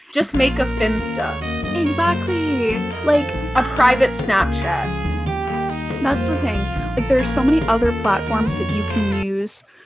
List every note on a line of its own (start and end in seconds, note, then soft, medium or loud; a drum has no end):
0.34 0.94 A#1 medium
0.34 0.97 F3 medium
0.34 0.98 A#3 medium
0.34 0.98 C#4 medium
0.34 0.98 F4 medium
0.34 0.59 F4 medium
0.34 0.97 C5 medium
0.34 high bongo medium
0.56 1.23 A#4 medium
0.56 high bongo soft
0.77 0.98 F4 medium
0.77 high bongo soft
0.98 1.58 D#2 medium
0.98 1.19 A#3 medium
0.98 1.19 C#4 medium
0.98 1.19 F4 medium
0.98 1.40 A#4 medium
0.98 1.19 C5 medium
0.98 high bongo soft
1.20 1.42 C#5 medium
1.20 muted steel-string acoustic guitar stroke medium
1.20 high bongo medium
1.40 1.62 A#3 medium
1.40 1.62 C#4 medium
1.40 1.61 F#4 medium
1.40 1.83 F#4 medium
1.40 1.62 D#5 medium
1.40 high bongo soft
1.62 2.63 F#2 medium
1.62 2.05 D#3 soft
1.62 2.05 A#3 medium
1.62 2.05 C#4 medium
1.62 2.06 F#4 medium
1.62 1.83 D#5 medium
1.62 high bongo soft
1.62 low bongo medium
1.84 2.26 A#4 medium
1.84 2.08 C#5 medium
2.05 2.68 C#3 medium
2.05 2.69 F#3 medium
2.05 2.69 A#3 medium
2.05 2.69 C#4 medium
2.05 2.68 F#4 medium
2.05 2.27 C5 medium
2.05 high bongo medium
2.26 2.68 F#4 medium
2.26 2.72 A#4 medium
2.26 high bongo soft
2.48 high bongo medium
2.69 3.30 F2 medium
2.69 2.90 F#3 medium
2.69 2.91 A#3 medium
2.69 2.90 C#4 medium
2.69 2.90 F#4 medium
2.69 2.94 A4 medium
2.69 2.91 C5 medium
2.69 high bongo soft
2.90 3.13 A#4 medium
2.90 3.12 D#5 medium
2.90 muted steel-string acoustic guitar stroke medium
2.90 high bongo medium
3.11 3.32 D#3 soft
3.11 3.33 A3 medium
3.11 3.33 C4 medium
3.11 3.32 F4 medium
3.11 3.53 A4 medium
3.11 3.54 C5 medium
3.11 high bongo soft
3.33 4.34 A#1 medium
3.33 3.75 D#3 soft
3.33 3.76 A3 medium
3.33 3.76 C4 medium
3.33 3.77 F4 medium
3.33 high bongo soft
3.33 low bongo medium
3.55 3.75 C#4 medium
3.55 3.80 A4 medium
3.76 4.40 F3 medium
3.76 4.40 A#3 medium
3.76 4.18 C#4 medium
3.76 4.40 C#4 medium
3.76 4.38 F4 medium
3.76 4.20 A#4 medium
3.76 high bongo medium
3.76 high conga soft
3.98 high bongo soft
3.98 high conga soft
4.19 4.61 F4 medium
4.19 high bongo medium
4.19 high conga medium
4.35 4.44 A#4 medium
4.39 5.01 C#2 medium
4.39 4.62 A#3 medium
4.39 4.61 C#4 medium
4.39 4.61 F4 medium
4.39 5.27 G#4 medium
4.39 high bongo soft
4.39 high conga soft
4.62 4.83 C#5 medium
4.62 muted steel-string acoustic guitar stroke medium
4.62 high bongo medium
4.62 high conga soft
4.82 5.02 F3 medium
4.82 5.03 G#3 medium
4.82 5.04 C#4 medium
4.82 5.04 F4 medium
4.82 5.25 G#4 medium
4.82 high bongo soft
4.82 high conga soft
5.03 6.05 D#2 medium
5.03 5.46 F3 medium
5.03 5.47 G#3 medium
5.03 5.47 C#4 medium
5.03 5.47 F4 medium
5.03 high bongo soft
5.03 low bongo medium
5.03 high conga medium
5.26 5.68 G4 medium
5.26 5.72 G4 medium
5.26 high conga medium
5.47 6.11 D#3 medium
5.47 6.11 G3 medium
5.47 6.11 A#3 medium
5.47 6.11 D#4 medium
5.47 6.10 G4 medium
5.47 high bongo medium
5.47 high conga soft
5.69 6.11 D#4 medium
5.69 6.15 D#4 loud
5.69 high bongo soft
5.69 high conga soft
5.90 high bongo medium
5.90 high conga medium
6.11 6.51 F2 medium
6.11 6.33 G3 medium
6.11 6.33 A#3 medium
6.11 6.32 D#4 medium
6.11 7.00 F4 medium
6.11 6.32 G4 medium
6.11 6.53 C5 medium
6.11 high bongo soft
6.11 high conga soft
6.33 muted steel-string acoustic guitar stroke medium
6.33 high bongo medium
6.33 high conga soft
6.54 6.74 C2 medium
6.54 6.75 F3 soft
6.54 6.75 A3 medium
6.54 6.75 C4 medium
6.54 6.75 F4 medium
6.54 6.96 F5 medium
6.54 high bongo soft
6.54 high conga soft
6.75 7.77 A#1 medium
6.75 7.16 F3 medium
6.75 7.18 A3 soft
6.75 7.19 C4 medium
6.75 7.19 F4 medium
6.75 high bongo soft
6.75 low bongo medium
6.75 high conga medium
6.97 7.15 A4 medium
6.97 7.18 A#4 medium
6.97 high conga medium
7.13 7.22 C5 medium
7.18 7.82 F3 medium
7.18 7.82 A#3 medium
7.18 7.61 C#4 medium
7.18 7.82 C#4 medium
7.18 7.81 F4 medium
7.18 7.84 A#4 medium
7.18 high bongo medium
7.18 high conga soft
7.40 high bongo soft
7.40 high conga soft
7.62 8.03 F4 medium
7.62 high bongo medium
7.62 high conga medium
7.82 8.43 D#2 medium
7.82 8.04 A#3 medium
7.82 8.04 C#4 medium
7.82 8.03 F4 medium
7.82 8.07 A4 medium
7.82 high bongo soft
7.82 high conga soft
8.04 8.49 A#4 medium
8.04 8.25 D#5 medium
8.04 muted steel-string acoustic guitar stroke medium
8.04 high bongo medium
8.04 high conga soft
8.25 8.47 A#3 medium
8.25 8.47 D#4 medium
8.25 8.46 F#4 medium
8.25 8.68 A#4 medium
8.25 high bongo soft
8.25 high conga soft
8.47 9.23 F2 medium
8.47 8.89 D#3 medium
8.47 8.90 A#3 medium
8.47 8.90 D#4 medium
8.47 8.90 F#4 medium
8.47 8.93 C#5 medium
8.47 high bongo soft
8.47 low bongo medium
8.47 high conga medium
8.69 9.11 A4 medium
8.69 high conga medium
8.89 9.23 C3 medium
8.89 9.23 F3 medium
8.89 9.23 A3 medium
8.89 9.23 C4 medium
8.89 9.23 F4 medium
8.89 9.14 C5 loud
8.89 high bongo medium
8.89 high conga soft
9.12 9.23 F4 medium
9.12 9.23 A4 loud
9.12 high bongo soft
9.12 high conga soft